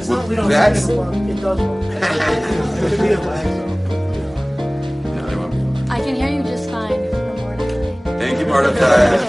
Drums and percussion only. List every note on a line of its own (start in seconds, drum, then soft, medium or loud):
0.20 cross-stick medium
0.20 snare soft
0.42 kick soft
0.42 snare soft
0.65 kick soft
0.65 snare soft
0.89 cross-stick medium
0.89 snare soft
1.12 snare soft
1.35 kick soft
1.35 snare soft
1.58 kick medium
1.58 cross-stick medium
1.58 snare soft
1.81 snare soft
2.04 snare soft
2.27 kick soft
2.27 snare soft
2.51 kick soft
2.51 cross-stick soft
2.51 snare soft
2.75 snare soft
2.98 snare soft
3.20 kick soft
3.20 snare soft
3.43 kick soft
3.43 cross-stick medium
3.43 snare soft
3.67 snare soft
3.89 cross-stick medium
3.89 snare soft
4.12 kick soft
4.12 snare soft
4.36 kick soft
4.36 snare soft
4.58 cross-stick medium
4.58 snare soft
4.82 snare soft
5.05 kick soft
5.05 snare soft
5.28 kick medium
5.28 cross-stick medium
5.28 snare soft
5.51 snare soft
5.74 snare soft
5.97 kick soft
5.97 snare soft
6.20 kick soft
6.20 cross-stick soft
6.20 snare soft
6.44 snare soft
6.67 snare soft
6.89 kick soft
6.89 snare soft
7.13 kick medium
7.13 cross-stick medium
7.13 snare soft
7.36 snare soft
7.59 cross-stick medium
7.59 snare soft
7.82 kick soft
7.82 snare soft
8.05 kick soft
8.05 snare soft
8.28 cross-stick medium
8.28 snare soft
8.52 snare soft
8.75 kick soft
8.75 snare soft
8.98 kick medium
8.98 cross-stick medium
8.98 snare soft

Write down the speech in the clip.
it's not, we don't think it'll work. It does work. it could be a lag though. It could be an audio lag. No, there won't be a lag. I can hear you just fine from Mordecai. Thank you, Mordecai.